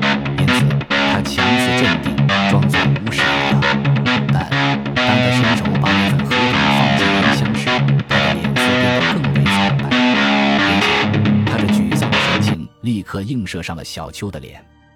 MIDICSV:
0, 0, Header, 1, 3, 480
1, 0, Start_track
1, 0, Tempo, 448430
1, 37, Time_signature, 4, 2, 24, 8
1, 13434, End_track
2, 0, Start_track
2, 0, Title_t, "Distorted electric guitar"
2, 0, Program_c, 0, 30
2, 21, Note_on_c, 0, 37, 99
2, 133, Note_off_c, 0, 37, 0
2, 146, Note_on_c, 0, 37, 85
2, 260, Note_off_c, 0, 37, 0
2, 273, Note_on_c, 0, 37, 78
2, 396, Note_off_c, 0, 37, 0
2, 407, Note_on_c, 0, 37, 80
2, 506, Note_off_c, 0, 37, 0
2, 510, Note_on_c, 0, 47, 97
2, 628, Note_off_c, 0, 47, 0
2, 643, Note_on_c, 0, 37, 75
2, 742, Note_off_c, 0, 37, 0
2, 755, Note_on_c, 0, 37, 79
2, 855, Note_off_c, 0, 37, 0
2, 974, Note_on_c, 0, 37, 120
2, 1208, Note_off_c, 0, 37, 0
2, 1221, Note_on_c, 0, 37, 77
2, 1332, Note_off_c, 0, 37, 0
2, 1345, Note_on_c, 0, 37, 73
2, 1472, Note_off_c, 0, 37, 0
2, 1476, Note_on_c, 0, 47, 101
2, 1953, Note_off_c, 0, 47, 0
2, 1965, Note_on_c, 0, 40, 104
2, 2076, Note_off_c, 0, 40, 0
2, 2080, Note_on_c, 0, 37, 80
2, 2192, Note_off_c, 0, 37, 0
2, 2205, Note_on_c, 0, 37, 78
2, 2321, Note_off_c, 0, 37, 0
2, 2333, Note_on_c, 0, 37, 75
2, 2446, Note_off_c, 0, 37, 0
2, 2451, Note_on_c, 0, 43, 105
2, 2681, Note_off_c, 0, 43, 0
2, 2692, Note_on_c, 0, 37, 70
2, 2794, Note_off_c, 0, 37, 0
2, 2807, Note_on_c, 0, 37, 71
2, 2923, Note_off_c, 0, 37, 0
2, 2927, Note_on_c, 0, 42, 103
2, 3039, Note_off_c, 0, 42, 0
2, 3045, Note_on_c, 0, 37, 73
2, 3156, Note_off_c, 0, 37, 0
2, 3287, Note_on_c, 0, 37, 74
2, 3395, Note_off_c, 0, 37, 0
2, 3408, Note_on_c, 0, 37, 107
2, 3745, Note_off_c, 0, 37, 0
2, 3758, Note_on_c, 0, 37, 78
2, 3865, Note_off_c, 0, 37, 0
2, 3878, Note_on_c, 0, 37, 98
2, 3983, Note_off_c, 0, 37, 0
2, 3996, Note_on_c, 0, 37, 75
2, 4112, Note_off_c, 0, 37, 0
2, 4125, Note_on_c, 0, 37, 85
2, 4233, Note_off_c, 0, 37, 0
2, 4246, Note_on_c, 0, 37, 79
2, 4350, Note_off_c, 0, 37, 0
2, 4354, Note_on_c, 0, 47, 101
2, 4464, Note_off_c, 0, 47, 0
2, 4468, Note_on_c, 0, 37, 85
2, 4577, Note_off_c, 0, 37, 0
2, 4590, Note_on_c, 0, 37, 72
2, 4701, Note_off_c, 0, 37, 0
2, 4835, Note_on_c, 0, 37, 108
2, 5057, Note_off_c, 0, 37, 0
2, 5070, Note_on_c, 0, 37, 74
2, 5185, Note_off_c, 0, 37, 0
2, 5198, Note_on_c, 0, 37, 75
2, 5309, Note_off_c, 0, 37, 0
2, 5313, Note_on_c, 0, 47, 89
2, 5791, Note_off_c, 0, 47, 0
2, 5812, Note_on_c, 0, 40, 99
2, 5921, Note_off_c, 0, 40, 0
2, 5939, Note_on_c, 0, 37, 78
2, 6034, Note_off_c, 0, 37, 0
2, 6047, Note_on_c, 0, 37, 76
2, 6139, Note_off_c, 0, 37, 0
2, 6152, Note_on_c, 0, 37, 69
2, 6264, Note_off_c, 0, 37, 0
2, 6268, Note_on_c, 0, 43, 110
2, 6509, Note_off_c, 0, 43, 0
2, 6520, Note_on_c, 0, 37, 73
2, 6613, Note_off_c, 0, 37, 0
2, 6626, Note_on_c, 0, 37, 81
2, 6749, Note_off_c, 0, 37, 0
2, 6754, Note_on_c, 0, 47, 114
2, 6985, Note_off_c, 0, 47, 0
2, 6989, Note_on_c, 0, 37, 107
2, 7468, Note_off_c, 0, 37, 0
2, 7488, Note_on_c, 0, 43, 119
2, 7717, Note_off_c, 0, 43, 0
2, 7729, Note_on_c, 0, 37, 106
2, 7838, Note_off_c, 0, 37, 0
2, 7855, Note_on_c, 0, 37, 82
2, 7963, Note_off_c, 0, 37, 0
2, 7975, Note_on_c, 0, 37, 82
2, 8062, Note_off_c, 0, 37, 0
2, 8075, Note_on_c, 0, 37, 72
2, 8198, Note_off_c, 0, 37, 0
2, 8206, Note_on_c, 0, 47, 100
2, 8316, Note_off_c, 0, 47, 0
2, 8335, Note_on_c, 0, 37, 83
2, 8424, Note_off_c, 0, 37, 0
2, 8437, Note_on_c, 0, 37, 71
2, 8545, Note_off_c, 0, 37, 0
2, 8680, Note_on_c, 0, 37, 110
2, 8906, Note_off_c, 0, 37, 0
2, 8919, Note_on_c, 0, 37, 69
2, 9028, Note_off_c, 0, 37, 0
2, 9041, Note_on_c, 0, 37, 79
2, 9166, Note_off_c, 0, 37, 0
2, 9166, Note_on_c, 0, 47, 96
2, 9633, Note_off_c, 0, 47, 0
2, 9637, Note_on_c, 0, 40, 100
2, 9751, Note_off_c, 0, 40, 0
2, 9765, Note_on_c, 0, 37, 69
2, 9877, Note_off_c, 0, 37, 0
2, 9890, Note_on_c, 0, 37, 79
2, 10000, Note_off_c, 0, 37, 0
2, 10013, Note_on_c, 0, 37, 75
2, 10121, Note_off_c, 0, 37, 0
2, 10125, Note_on_c, 0, 43, 110
2, 10354, Note_off_c, 0, 43, 0
2, 10375, Note_on_c, 0, 37, 78
2, 10466, Note_off_c, 0, 37, 0
2, 10479, Note_on_c, 0, 37, 72
2, 10599, Note_off_c, 0, 37, 0
2, 10610, Note_on_c, 0, 47, 112
2, 10837, Note_off_c, 0, 47, 0
2, 10857, Note_on_c, 0, 37, 105
2, 11321, Note_off_c, 0, 37, 0
2, 11329, Note_on_c, 0, 43, 108
2, 11557, Note_off_c, 0, 43, 0
2, 11567, Note_on_c, 0, 37, 85
2, 11568, Note_on_c, 0, 44, 88
2, 11574, Note_on_c, 0, 49, 92
2, 11789, Note_off_c, 0, 37, 0
2, 11789, Note_off_c, 0, 44, 0
2, 11792, Note_off_c, 0, 49, 0
2, 11805, Note_on_c, 0, 44, 88
2, 11811, Note_on_c, 0, 37, 64
2, 11906, Note_off_c, 0, 44, 0
2, 11914, Note_off_c, 0, 37, 0
2, 11919, Note_on_c, 0, 44, 83
2, 11927, Note_on_c, 0, 37, 65
2, 12032, Note_off_c, 0, 37, 0
2, 12033, Note_off_c, 0, 44, 0
2, 12045, Note_on_c, 0, 37, 70
2, 12046, Note_on_c, 0, 44, 78
2, 12258, Note_off_c, 0, 37, 0
2, 12259, Note_off_c, 0, 44, 0
2, 12278, Note_on_c, 0, 44, 90
2, 12284, Note_on_c, 0, 37, 60
2, 12390, Note_off_c, 0, 44, 0
2, 12392, Note_off_c, 0, 37, 0
2, 12403, Note_on_c, 0, 44, 67
2, 12404, Note_on_c, 0, 37, 63
2, 12499, Note_off_c, 0, 37, 0
2, 12499, Note_off_c, 0, 44, 0
2, 12512, Note_on_c, 0, 37, 80
2, 12512, Note_on_c, 0, 44, 85
2, 12732, Note_off_c, 0, 44, 0
2, 12733, Note_off_c, 0, 37, 0
2, 12762, Note_on_c, 0, 44, 74
2, 12770, Note_on_c, 0, 37, 55
2, 12861, Note_off_c, 0, 44, 0
2, 12866, Note_off_c, 0, 37, 0
2, 12874, Note_on_c, 0, 44, 81
2, 12879, Note_on_c, 0, 37, 60
2, 12971, Note_off_c, 0, 44, 0
2, 12972, Note_off_c, 0, 37, 0
2, 12984, Note_on_c, 0, 44, 80
2, 12985, Note_on_c, 0, 37, 75
2, 12991, Note_on_c, 0, 49, 92
2, 13218, Note_off_c, 0, 44, 0
2, 13219, Note_off_c, 0, 37, 0
2, 13222, Note_off_c, 0, 49, 0
2, 13231, Note_on_c, 0, 44, 75
2, 13234, Note_on_c, 0, 37, 64
2, 13347, Note_off_c, 0, 44, 0
2, 13354, Note_off_c, 0, 37, 0
2, 13359, Note_on_c, 0, 44, 71
2, 13367, Note_on_c, 0, 37, 59
2, 13434, Note_off_c, 0, 37, 0
2, 13434, Note_off_c, 0, 44, 0
2, 13434, End_track
3, 0, Start_track
3, 0, Title_t, "Muted distorted electric guitar strokes"
3, 868, Note_on_c, 9, 29, 57
3, 975, Note_off_c, 9, 29, 0
3, 3169, Note_on_c, 9, 29, 60
3, 3276, Note_off_c, 9, 29, 0
3, 4714, Note_on_c, 9, 29, 52
3, 4821, Note_off_c, 9, 29, 0
3, 8557, Note_on_c, 9, 29, 62
3, 8664, Note_off_c, 9, 29, 0
3, 13434, End_track
0, 0, End_of_file